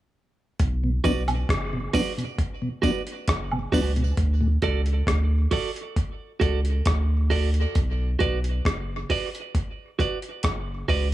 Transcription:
0.59 B1, kick, closed hi-hat
0.84 B2
1.04 B1 F#3 B3 D4 F#4 B4 D5, kick, closed hi-hat, tambourine
1.28 B2, closed hi-hat, high woodblock
1.49 F#1, kick, cross-stick, closed hi-hat
1.73 B2
1.93 F#3 B3 D4 F#4 B4 D5, kick, open hi-hat, tambourine
2.17 B2, closed hi-hat
2.38 kick, closed hi-hat
2.62 B2
2.82 F#3 B3 D4 F#4 B4 D5, kick, closed hi-hat, tambourine
3.07 closed hi-hat
3.28 F#1, kick, cross-stick, closed hi-hat
3.51 B2, high woodblock
3.72 C#2 F#3 B3 D4 F#4 B4 D5, kick, open hi-hat, tambourine
3.96 B2, closed hi-hat
4.17 D2, kick, closed hi-hat
4.41 D2 A2
4.62 C#2 F#4 A4 D5, kick, closed hi-hat
4.86 closed hi-hat
5.07 D2, kick, cross-stick, closed hi-hat
5.51 F#4 A4 D5, kick, open hi-hat
5.76 closed hi-hat
5.96 kick, closed hi-hat
6.40 C#2 F#4 A4 D5, kick, closed hi-hat
6.65 closed hi-hat
6.86 D2, kick, cross-stick, closed hi-hat
7.30 F#4 A4 D5, kick, open hi-hat
7.54 closed hi-hat
7.75 B1, kick, closed hi-hat
8.19 B1 F#4 B4 D5, kick, closed hi-hat
8.44 closed hi-hat
8.65 F#1, kick, cross-stick, closed hi-hat
9.10 F#4 B4 D5, kick, open hi-hat
9.35 closed hi-hat
9.55 kick, closed hi-hat
9.99 F#4 B4 D5, kick, closed hi-hat
10.22 closed hi-hat
10.43 F#1, kick, cross-stick, closed hi-hat
10.88 C#2 F#4 B4 D5, kick, open hi-hat

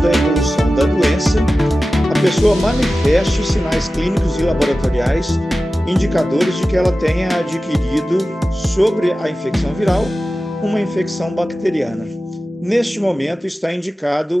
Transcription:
Already playing: D3 F#3 A3 D4 F#4 A4 D5 A5
0.14 D2 E4, snare, clap, closed hi-hat
0.25 F#4
0.36 C2 D4, open hi-hat
0.58 D2 A4, kick, closed hi-hat
0.81 D2 F#4, closed hi-hat
1.03 D2 D4, snare, clap, closed hi-hat
1.25 D2 D4, kick, closed hi-hat
1.37 D2 F#4
1.48 D2, kick, snare, closed hi-hat
1.59 D3 E4, snare
1.70 D2 E5, closed hi-hat
1.82 snare
1.93 D2 D3 F#3 A3 E4 F#5, snare, closed hi-hat
2.04 F#4
2.15 D3 D4 A5, snare, open hi-hat
2.27 snare
2.38 E1 E3 G3 B3 E4 G4 B4 E5 B5, kick, closed hi-hat, crash, downlifter
2.60 E1, closed hi-hat
2.71 E1
2.82 E1, snare, closed hi-hat
2.94 E2
3.05 E1, kick, closed hi-hat
3.27 E1, kick, closed hi-hat
3.50 E1, kick, closed hi-hat
3.72 E1, snare, closed hi-hat
3.94 E1, closed hi-hat
4.17 E1 A5, kick, closed hi-hat
4.39 E1, closed hi-hat
4.50 E1
4.62 snare, closed hi-hat
4.73 E1
4.84 E1, kick, closed hi-hat
5.06 E1, kick, closed hi-hat
5.29 E2 E3 G3 B3 E4, closed hi-hat
5.51 E1, snare, closed hi-hat
5.73 E2, closed hi-hat
5.96 E3 A3 C4 E4 A4 C5 C6, kick, closed hi-hat
6.18 closed hi-hat
6.41 snare, closed hi-hat
6.63 kick, closed hi-hat
6.85 kick, closed hi-hat
7.08 kick, closed hi-hat
7.30 snare, closed hi-hat
7.52 closed hi-hat
7.75 kick, closed hi-hat
7.97 closed hi-hat
8.20 closed hi-hat
8.42 kick, closed hi-hat
8.64 kick, closed hi-hat
8.87 B5, closed hi-hat
9.09 A5
9.32 E5
9.52 E3 G3 B3 E4 B4 G5, kick, snare
9.56 E4
9.86 E3 G3 B3, kick, crash
9.90 E4

